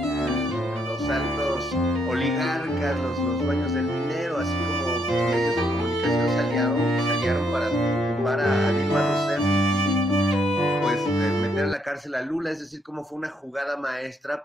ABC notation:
X:1
M:7/8
L:1/8
Q:1/4=125
K:Bblyd
V:1 name="Violin"
e d c d d3 | c B2 G A c2 | A4 d3 | c B G A B c B |
B d c4 z | A2 e2 d3 | d =B2 B A2 z |]
V:2 name="Felt piano"
D C F2 D E F | C2 C E D2 C | D C F2 D E F | F F E2 D2 C |
D2 F E D F G | G F E2 D2 C | D2 F E D F G |]
V:3 name="Cello" clef=bass
D,,2 A,, z D,,3 | F,,2 C, z F,,3 | F,,2 C, z F,,3 | B,,2 F,, z B,,3 |
B,,2 F,, z B,,3 | G,,2 D, z G,,3 | G,,2 D, z G,,3 |]